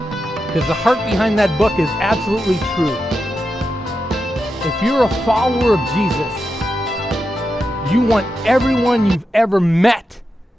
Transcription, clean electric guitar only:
0.11 0.58 B4 medium
0.61 0.97 C5 medium
0.99 1.11 A4 medium
1.12 1.37 G4 medium
1.37 1.61 A4 medium
1.61 1.86 C5 medium
1.87 2.12 B4 medium
2.12 2.36 A4 medium
2.37 2.62 G4 medium
2.62 2.97 C5 loud
2.99 3.11 A4 medium
3.11 3.36 G4 medium
3.36 3.61 A4 medium
3.61 3.85 C5 medium
3.86 4.10 B4 medium
4.11 4.36 A4 medium
4.36 4.61 G4 medium
4.61 4.96 C5 loud
4.99 5.11 A4 medium
5.11 5.36 G4 medium
5.37 5.61 A4 medium
5.61 5.86 C5 medium
5.86 6.11 B4 medium
6.12 6.36 A4 medium
6.36 6.61 G4 medium
6.61 6.96 B4 loud
6.99 7.11 A4 medium
7.11 7.36 G4 medium
7.36 7.60 A4 medium
7.61 7.84 B4 medium
7.85 8.10 B4 medium
8.11 8.36 A4 medium
8.36 8.60 G4 medium
8.61 8.96 C5 medium
8.98 9.10 A4 medium
9.10 9.16 G4 medium

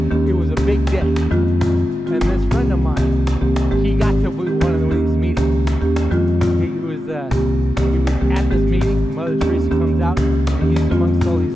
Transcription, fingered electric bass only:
0.11 0.50 D#2 loud
0.57 0.95 C#2 medium
1.01 1.27 D#2 medium
1.31 1.82 F2 loud
2.21 2.47 G1 medium
2.51 2.90 C2 loud
2.97 3.35 C2 medium
3.41 3.67 C2 medium
3.71 4.22 G#1 loud
4.61 4.87 D#2 loud
4.91 5.30 D#2 loud
5.37 5.75 C#2 medium
5.81 6.07 D#2 medium
6.11 6.62 F2 loud
7.31 7.70 C2 medium
7.77 8.15 C2 medium
8.21 8.47 C2 medium
8.51 9.03 G#1 loud
9.41 9.67 D#2 loud
9.71 10.10 D#2 loud
10.17 10.55 C#2 medium
10.61 10.87 D#2 medium
10.91 11.43 F2 loud

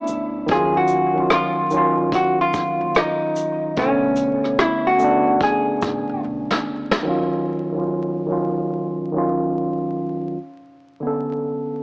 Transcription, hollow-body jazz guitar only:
0.00 0.53 E4 medium
0.51 0.76 G#4 loud
0.77 1.28 F#4 medium
1.33 2.15 F4 loud
2.15 2.41 F#4 loud
2.41 2.98 F4 loud
2.97 3.78 D#4 medium
3.79 4.61 C#4 medium
4.61 4.87 E4 medium
4.87 5.43 F#4 medium
5.43 6.21 G#4 medium

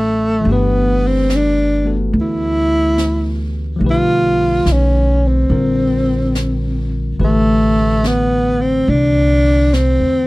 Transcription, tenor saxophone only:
0.00 0.53 A3 medium
0.52 1.09 B3 medium
1.07 1.37 C4 medium
1.36 1.98 D4 medium
2.21 3.53 E4 loud
3.91 4.74 F4 loud
4.73 5.29 C#4 medium
5.28 6.94 C4 medium
7.24 8.08 A3 medium
8.07 8.63 B3 medium
8.61 8.91 C4 medium
8.90 9.75 D4 loud
9.74 10.27 C4 medium

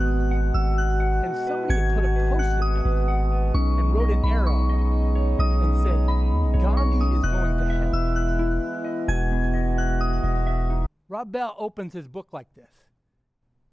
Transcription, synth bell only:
0.00 0.50 F#6 medium
0.54 0.76 E6 medium
0.78 1.66 F#6 medium
1.70 2.35 G#6 loud
2.39 2.61 F#6 medium
2.62 3.50 D#6 medium
3.54 4.20 C#6 medium
4.24 4.45 B5 medium
4.46 5.35 C#6 medium
5.40 6.05 D#6 loud
6.08 6.73 B5 medium
6.77 6.99 C#6 medium
7.01 7.22 D#6 medium
7.24 7.89 F#6 loud
7.93 8.15 E6 medium
8.16 9.04 F#6 medium
9.08 9.74 G#6 medium
9.78 10.00 F#6 medium
10.01 10.87 D#6 medium

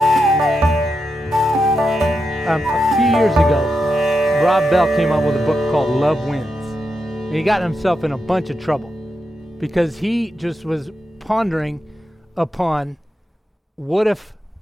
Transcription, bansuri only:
0.00 0.19 A5 loud
0.18 0.40 G5 loud
0.41 0.62 E5 medium
0.65 0.85 D5 medium
1.32 1.49 A5 loud
1.49 1.55 A5 medium
1.54 1.76 G5 loud
1.77 1.99 E5 loud
2.00 2.22 D5 medium
2.65 2.71 B5 medium
2.70 2.94 A5 loud
2.93 3.16 G5 loud
3.15 3.38 E5 medium
3.38 6.39 D5 loud

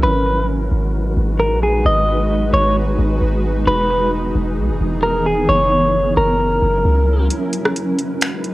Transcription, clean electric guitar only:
0.03 0.46 B4 medium
1.40 1.61 A#4 medium
1.63 1.84 G#4 medium
1.86 2.50 D#5 loud
2.54 2.75 C#5 medium
3.67 4.10 B4 loud
5.03 5.25 A#4 medium
5.26 5.48 G#4 medium
5.49 6.13 C#5 loud
6.17 7.27 A#4 medium

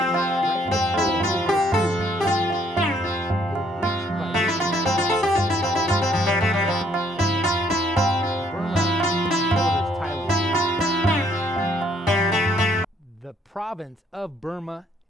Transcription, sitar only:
0.00 0.38 C4 medium
0.15 0.40 F4 soft
0.43 0.67 F4 soft
0.71 0.97 C4 medium
0.97 1.23 E4 medium
1.23 1.49 F4 medium
1.49 1.73 G4 medium
1.74 2.20 A4 medium
2.00 2.24 F4 soft
2.20 2.26 G4 medium
2.27 2.51 F4 medium
2.52 2.76 F4 soft
2.77 3.52 C4 medium
3.04 3.28 F4 soft
3.82 4.07 F4 soft
4.34 4.48 A3 medium
4.48 4.60 E4 medium
4.60 4.72 F4 medium
4.72 4.85 E4 medium
4.85 4.97 C4 medium
4.98 5.12 F4 medium
5.09 5.23 A4 medium
5.23 5.38 G4 medium
5.35 5.49 F4 medium
5.50 5.62 E4 medium
5.63 5.75 C4 medium
5.75 5.87 E4 medium
5.88 6.01 F4 medium
6.02 6.13 C4 medium
6.13 6.28 F3 medium
6.26 6.40 G3 medium
6.41 6.53 A3 medium
6.54 6.63 G3 medium
6.64 6.80 F3 medium
6.64 6.68 G3 soft
6.94 7.18 F4 soft
7.19 7.43 E4 medium
7.44 7.69 F4 medium
7.70 7.96 E4 medium
7.96 8.21 C4 medium
8.23 8.47 F4 soft
8.76 9.02 E4 medium
9.03 9.28 F4 medium
9.31 9.55 E4 medium
9.56 9.78 C4 medium
10.04 10.28 F4 soft
10.29 10.54 E4 medium
10.54 10.80 F4 medium
10.80 11.06 E4 medium
11.06 11.79 C4 medium
11.06 11.30 F4 soft
11.32 11.55 F4 soft
11.58 11.81 F4 soft
12.07 12.31 G3 medium
12.32 12.57 A3 medium
12.58 12.82 A3 medium

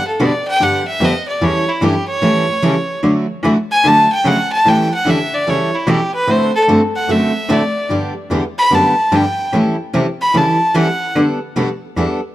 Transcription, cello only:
0.20 0.28 B2 medium
0.61 0.69 G2 medium
1.01 1.09 F2 medium
1.41 1.49 E2 medium
1.81 1.89 G2 loud
2.22 2.30 A2 medium
2.49 2.54 A2 soft
2.62 2.70 C#3 loud
3.03 3.11 D3 medium
3.43 3.51 E3 medium
3.84 3.92 D3 medium
4.25 4.33 C#3 loud
4.65 4.73 A2 loud
5.05 5.13 D3 medium
5.32 5.38 D3 soft
5.46 5.54 C#3 medium
5.87 5.95 B2 loud
6.28 6.36 A2 loud
6.68 6.76 G2 medium
7.08 7.16 F#2 medium
7.49 7.57 A2 loud
7.90 7.98 G2 medium
8.31 8.39 E2 medium
8.72 8.80 F#2 medium
9.12 9.20 G2 loud
9.53 9.61 A2 medium
9.94 10.02 C3 medium
10.34 10.42 C#3 medium
10.75 10.83 E3 medium
11.16 11.24 D3 loud
11.56 11.64 B2 medium
11.97 12.05 E2 medium

